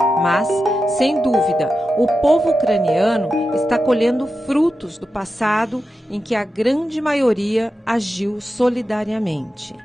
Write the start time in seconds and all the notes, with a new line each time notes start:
Already playing: C4 G5
0.00 F5 A#5
0.17 G5
0.33 D#5
0.49 G4
0.65 G#4 G#5
0.82 D#5
0.99 F5
1.16 D#5
1.34 A#4 G5
1.52 D#5
1.70 F5
1.89 D#5
2.08 D5 F5
2.27 D#5 F5
2.47 D5 D#5
2.67 D#5 F5
2.88 A#4 F5
3.09 D5
3.31 D#4 G#5
3.52 A#4 D5
3.75 D#5